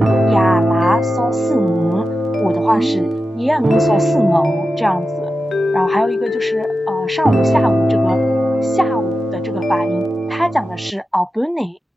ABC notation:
X:1
M:4/4
L:1/16
Q:"Swing 16ths" 1/4=66
K:Am
V:1 name="Vibraphone"
e3 c6- c d2 z4 | e3 d4- d G3 A4- A | e3 c6- c d2 z4 |]
V:2 name="Felt piano"
[A,,A,CGc]16 | [D,A,EFc]16 | [A,,A,CGc]16 |]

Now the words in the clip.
亚拉嗦四五，我的话是一五嗦四五这样子。然后还有一个就是呃上午下午这个 下午的这个发音，他讲的是 a b u n i